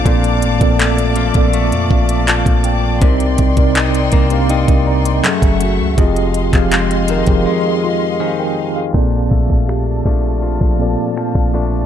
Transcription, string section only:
\new Staff \with { instrumentName = "String section" } { \time 4/4 \key bes \major \tempo 4 = 81 << { <f'' a'' d'''>1 | <ees' g'' c'''>2. <fes'' ges'' des'''>4 | <ees'' f'' c'''>1 | <d'' f''>1 | } \\ { d''1~ | d''2. a4 | aes1 | a''1 | } >> }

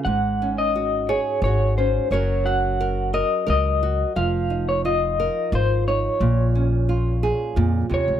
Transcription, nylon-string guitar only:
\new Staff \with { instrumentName = "Nylon-string guitar" } { \time 3/4 \key aes \mixolydian \tempo 4 = 88 << { aes'8 des'8 ges'8 aes'8 ges'8 des'8 | <des' ges' bes'>8 ges'8 bes'8 bes'8 bes'8 ges'8 | r8 ees'8 f'8 bes'8 f'8 ees'8 | r8 des'8 f'8 aes'4. | } \\ { aes,2. | ges2. | f2. | bes,2 bes,8 c8 | } >> }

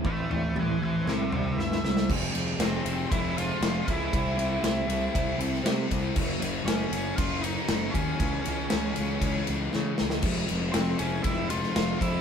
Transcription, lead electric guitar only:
\new Staff \with { instrumentName = "Lead electric guitar" } { \time 4/4 \key c \phrygian \tempo 4 = 118 <e'' a''>8 <e'' a''>8 <e'' aes''>8 <e'' aes''>8 <c'' e''>8 <c'' e''>8 e''4 | \key f \minor r4 <c' c''>4 <e' e''>8 <f' f''>4 <e' e''>8~ | <e' e''>2~ <e' e''>8 r4. | r4 <des' des''>4 <f' f''>8 <ees' ees''>4 <des' des''>8~ |
<des' des''>2~ <des' des''>8 r4. | r4 <c' c''>8 <des' des''>8 <e' e''>8 <f' f''>4 <e' e''>8 | }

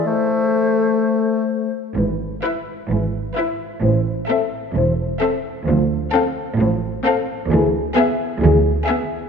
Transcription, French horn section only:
\new Staff \with { instrumentName = "French horn section" } { \time 4/4 \key a \minor \tempo 4 = 130 a2.~ a8 r8 | <e b'>8 r4. <e b'>8 r4. | <e c''>8 r4. <e c''>8 r4. | <f c''>8 r4. <f c''>8 r4. |
<e gis'>8 r4. <e gis'>8 r4. | }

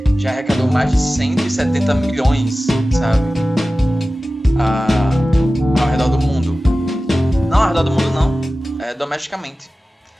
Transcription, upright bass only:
\new Staff \with { instrumentName = "Upright bass" } { \clef bass \time 5/4 \key c \major \tempo 4 = 136 g,8 r8 g,8. g8 r16 g,4 g,8. d,8 r16 | a,8 r8 a,8. a,8 r16 a,4 a,8. d,8 r16 | c,8 r8 c,8. c8 r16 c,4 c,8. e,8 r16 | f,8 r8 f,8. f8 r16 f,4 f,8. d,8 r16 | }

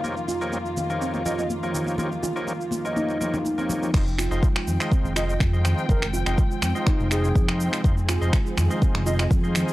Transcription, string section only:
\new Staff \with { instrumentName = "String section" } { \time 4/4 \key f \minor \tempo 4 = 123 << { <f, f'>1~ | <f, f'>1 | g''1~ | g''1 |
aes'1 | } \\ { <ees bes>1~ | <ees bes>1 | <f c'>1~ | <f c'>1~ |
<f c'>1 | } >> }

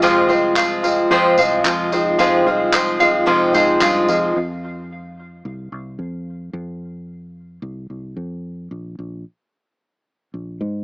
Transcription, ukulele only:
\new Staff \with { instrumentName = "Ukulele" } { \time 4/4 \key f \minor \tempo 4 = 110 f'8 c''8 f''8 f'8 c''8 f''8 f'8 c''8 | f''8 f'8 c''8 f''8 f'8 c''8 f''8 f'8 | r1 | r1 |
r1 | }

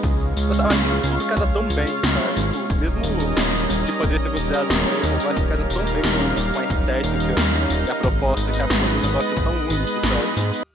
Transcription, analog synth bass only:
\new Staff \with { instrumentName = "Analog synth bass" } { \clef bass \time 4/4 \key des \mixolydian \tempo 4 = 90 des,8 des,8 des,8 des,8 des,8 des,8 des,8 aes,,8 | ees,,8 ees,,8 ees,,8 ees,,8 ees,,8 ees,,8 ees,,8 ees,8 | ees,,8 ees,,8 ees,,8 ees,,8 ees,,8 ees,,8 ees,8 ees,,8 | aes,,8 aes,,8 aes,,8 aes,,8 aes,,8 aes,,8 aes,,8 aes,8 | }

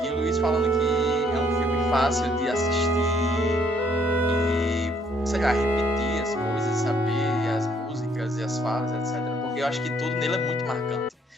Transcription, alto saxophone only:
\new Staff \with { instrumentName = "Alto saxophone" } { \time 6/8 \key b \mixolydian \tempo 4. = 47 a'4. gis'4 fis'8 | gis'4 a'8 b'4 r8 | gis'4. fis'4 e'8 | dis'2~ dis'8 r8 | }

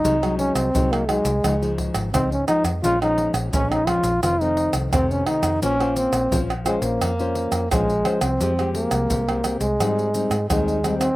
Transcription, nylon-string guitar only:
\new Staff \with { instrumentName = "Nylon-string guitar" } { \time 4/4 \key bes \minor \tempo 4 = 86 << { <ges aes ees'>16 <ges aes ees'>8. <ges aes ees'>8 <ges aes ees'>16 r16 <f aes ees'>16 <f aes ees'>8. <f aes ees'>16 r16 <f aes ees'>16 r16 | <f aes des'>16 <f aes des'>8. <f aes des'>8 <f aes des'>16 r16 <ees a c'>16 <ees a c'>8. <ees a c'>8 <ees a c'>8 | <des' f' c''>16 <des' f' c''>8. <des' f' c''>16 r16 <des' f' c''>8. <des' f' c''>8. <des' f' c''>16 r16 <des' f' c''>16 r16 | \key f \minor <aes c' g'>16 <aes c' g'>4 <aes c' g'>16 <aes c' g'>16 r16 <g c' ees'>8 <g c' ees'>16 r16 <g c' ees'>8 <g c' ees'>16 r16 | } \\ { c4 c4 des4 aes,4 | bes,4 f,4 f,4 c4 | bes4 f4 bes4 f4 | f4 c4 aes,4 ees4 | } >> }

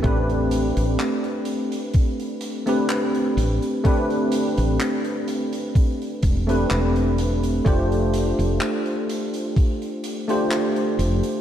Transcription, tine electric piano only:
\new Staff \with { instrumentName = "Tine electric piano" } { \time 4/4 \key a \minor \tempo 4 = 63 <a c' d' g' b'>2~ <a c' d' g' b'>8. <a c' d' g' b'>4~ <a c' d' g' b'>16 | <a c' d' g' b'>2~ <a c' d' g' b'>8. <a c' d' g' b'>4~ <a c' d' g' b'>16 | <a d' f' g' c''>2~ <a d' f' g' c''>8. <a d' f' g' c''>4~ <a d' f' g' c''>16 | }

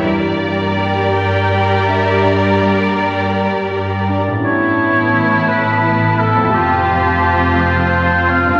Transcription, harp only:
\new Staff \with { instrumentName = "Harp" } { \time 6/8 \key g \lydian \tempo 4. = 55 <g, g'>8 bes8 g'8 bes'8 g'8 d'8 | g,8 bes8 g'8 bes'8 g'8 d'8 | <a, b cis' e'>2. | <f, a f' g'>2. | }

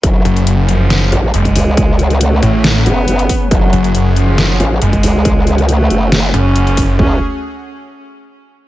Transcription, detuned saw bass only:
\new Staff \with { instrumentName = "Detuned saw bass" } { \clef bass \time 4/4 \key fis \minor \tempo 4 = 138 r8 fis,,8 fis,,4. r8 fis,,8 r8 | r4. a,,4 r4. | r8 fis,,8 fis,,4. r8 fis,,8 r8 | r2 r8 fis,,8 fis,,4 |
r1 | }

